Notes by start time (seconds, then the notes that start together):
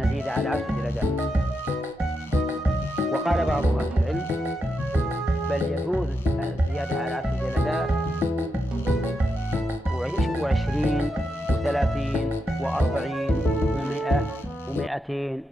0.03 A1 F#5, bombo low, bombo rim, cowbell, long guiro
0.19 E5
0.36 C#4 E4 A4, bombo rim, cowbell, high conga, short guiro
0.52 C#5, bombo rim, low conga, short guiro
0.69 C#2, bombo rim, cowbell, long guiro
1.01 C#2 C#4 E4 A4, bombo low, bombo rim, cowbell, high conga, low conga, low timbale, short guiro
1.18 D#5, bombo rim, short guiro
1.35 B1, bombo low, bombo rim, cowbell, long guiro
1.50 D#5
1.67 D#4 F#4 B4, bombo rim, cowbell, high conga, short guiro
1.83 bombo rim, short guiro
1.99 D#2 F#5, bombo rim, cowbell, high conga, long guiro
2.16 F#5
2.32 D#2 D#4 F#4 B4 D#5, bombo low, bombo rim, cowbell, high conga, short guiro
2.49 bombo rim, short guiro
2.65 B1 D#5, bombo low, bombo rim, cowbell, high conga, long guiro
2.82 high conga
2.98 D#4 F#4 C#5, bombo rim, cowbell, high conga, short guiro
3.14 bombo rim, high timbale, short guiro
3.26 high timbale
3.31 D#2, bombo rim, cowbell, low conga, long guiro
3.37 low timbale
3.47 B1, low conga, high timbale
3.58 low timbale
3.63 C#2 D#4 F#4 B4, bombo low, bombo rim, cowbell, short guiro
3.69 low timbale
3.80 D#2, bombo rim, low conga, low timbale, short guiro
3.91 low timbale
3.96 E2, bombo low, bombo rim, cowbell, high conga, long guiro
4.08 F5
4.12 F#5, high conga
4.29 E4 G#4 B4, bombo rim, cowbell, high conga, short guiro
4.45 bombo rim, short guiro
4.61 B1 E5, bombo rim, cowbell, high conga, long guiro
4.78 C#5, high conga
4.94 B1 E4 G#4 B4, bombo low, bombo rim, cowbell, high conga, low timbale, short guiro
5.11 bombo rim, short guiro
5.27 E2, bombo low, bombo rim, cowbell, long guiro
5.60 E4 G#4 B4, bombo rim, cowbell, high conga, short guiro
5.77 bombo rim, short guiro
5.93 B1, bombo rim, cowbell, high conga, long guiro
6.25 B1 E4 G#4 C#5, bombo low, bombo rim, cowbell, high conga, low conga, short guiro
6.42 bombo rim, short guiro
6.58 E2, bombo low, bombo rim, cowbell, long guiro
6.69 F5
6.74 F#5
6.91 E4 G#4 C#5, bombo rim, cowbell, high conga, short guiro
7.07 bombo rim, short guiro
7.23 B1 E5, bombo rim, cowbell, high conga, long guiro
7.39 C#5
7.56 B1 E4 G#4 B4, bombo low, bombo rim, cowbell, high conga, low timbale, short guiro
7.72 bombo rim, short guiro
7.89 E2, bombo low, bombo rim, cowbell, long guiro
8.06 high conga, low conga
8.21 E4 G#4 B4, bombo rim, cowbell, high conga, short guiro
8.38 bombo rim, high timbale, short guiro
8.54 B1, bombo rim, cowbell, high conga, long guiro
8.71 low timbale
8.86 B1 E4 G#4 B4, bombo low, bombo rim, cowbell, high conga, low conga, low timbale, short guiro
9.03 C#5, bombo rim, low timbale, short guiro
9.19 A1 E5, bombo low, bombo rim, cowbell, long guiro
9.36 F#5
9.52 E4 A4 C#5 E5, bombo rim, cowbell, high conga, short guiro
9.69 bombo rim, short guiro
9.85 E2 B5, bombo rim, cowbell, high conga, long guiro
10.18 E2 E4 A4 B4 A5, bombo low, bombo rim, cowbell, high conga, low timbale, short guiro
10.34 G#5, bombo rim, short guiro
10.51 A1 F#5, bombo low, bombo rim, cowbell, long guiro
10.67 G#5, low conga
10.83 E4 A4 C#5 F#5, bombo rim, cowbell, high conga, short guiro
11.00 E5, bombo rim, short guiro
11.13 D#5, bombo rim, long guiro
11.17 E2 E5, cowbell, high conga
11.49 E2 E4 A4 C#5, bombo low, bombo rim, cowbell, high conga, low conga, short guiro
11.66 bombo rim, short guiro
11.82 A1, bombo low, bombo rim, cowbell, long guiro
12.14 E4 A4 C#5, bombo rim, cowbell, high conga, short guiro
12.31 bombo rim, short guiro
12.47 E2 F#5, bombo rim, cowbell, high conga, long guiro
12.63 C#5
12.80 E2 E4 A4 B4 D#5, bombo low, bombo rim, cowbell, high conga, low timbale, short guiro
12.92 F5
12.96 F#5, bombo rim, short guiro
13.12 C#5
13.29 A1 E4 A4 B4 C#5, bombo low, high conga, high timbale, long guiro
13.45 A1 E4 A4 C#5, bombo low, high conga, high timbale, long guiro
13.61 A1 E4 A4 C#5, bombo low, high conga, high timbale, long guiro
14.10 A1 E4 A4 C#5, bombo low, high conga, high timbale, long guiro
14.27 C#4
14.43 E2 B3, high conga, long guiro
14.75 B3 E4 G#4 B4, high conga, short guiro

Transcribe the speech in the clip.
نزيد على عشر جلدات. وقال بعض أهل العلم بل يجوز الزيادة على عشر جلدات وعشرين وثلاثين وأربعين ومائة ومائتين